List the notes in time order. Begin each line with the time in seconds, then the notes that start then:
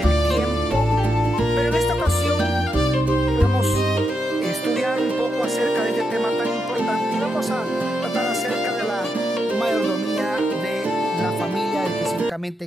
0.02 D2 A2 D3 D4 F4 A4 D5 D6
0.30 C5 C6
0.36 D2 A2 D3 D4 F4 A4 D5 D6
0.70 A1 D3 D4 F4 A4 A5
0.91 D3 D4 F4 A4
0.97 G4 G5
1.03 D2 A2 D3 D4 F4 A4 A5
1.24 D3 D4 F4 A4
1.34 C6
1.38 A#1 A#3 D4 F4 A#4 A#5
1.71 A#3 D4 F4 A#4 A#5
1.98 C5 C6
2.05 F2 A#3 D4 F4 A#4 D5 D6
2.25 D4 F4 A#4
2.39 A#3 D4 F4 A#4 G5 G6
2.58 D4 F4 A#4
2.67 F5 F6
2.73 C2 C4 D#4 G4 C5 D5 D6
2.93 C5 C6
3.07 C4 D#4 G4 C5 C6
3.27 A#4 A#5
3.40 G2 C4 D#4 G4 C5 C6
3.61 D#4 G4 C5
3.75 C4 D#4 G4 C5 D#5
3.95 D#4 G4 A#4 C5
4.08 C3 G3 C4 D#4 G4 C5
4.29 D#4 G4 C5
4.43 C4 D#4 G4 C5 D5
4.62 D#4 G4 C5
4.76 C4 D#4 G4 C5
4.96 D#4 G4 A#4 C5
5.09 C4 D#4 G4 C5
5.31 C5
5.43 A#3 D4 F4 A#4
5.63 D4 F4 A#4
5.76 A#3 D4 F4 A#4
5.97 D4 F4 A4 A#4
6.10 A#3 D4 F4 A#4
6.31 D4 F4 A#4
6.44 A#3 D4 F4 A#4
6.73 A#4
6.78 F3 A3 C4 F4 A4
6.98 A3 C4 F4
7.11 F3 A3 C4 F4 C5
7.32 A3 C4 F4
7.45 F3 A3 C4 F4 C5
7.66 A3 C4 F4
7.80 F3 A3 C4 F4
8.02 D5
8.13 A#3 D4 F4 A#4 F5
8.34 D4 F4 A#4
8.48 A#3 D4 F4 A#4 F5
8.68 D4 F4 A#4
8.79 A#3 D4 D#5
8.83 F4 A#4 D5
9.02 D4 F4 A#4 D5
9.15 A#3 D4 F4 A#4 D5
9.37 A#4
9.49 C3 G3 C4 D#4 G4 C5
9.69 D#4 G4 C5
9.82 C4 D#4 G4 C5 D5
10.02 D#4 G4 C5 D5
10.16 C4 D#4 G4 C5
10.36 D#4 G4 A#4 C5
10.50 C4 D#4 G4 C5
10.84 D2 A2 D3 D4 F4 A4
11.04 D3 D4 F4 A4
11.17 D2 A2 D3 D4 F4 A4
11.37 D3 D4 F4 G4 A4
11.51 D3 D4 F4 A4
11.71 D3 D4 F4 A4
11.85 D2 A2 D3 D4 F4 A4 D5
12.06 A4
12.18 A#3 D4 F4 A#4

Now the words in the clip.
el tiempo. Pero en esta ocasión queremos estudiar un poco acerca de este tema tan importante y vamos a tratar acerca de la mayordomía de la familia, específicamente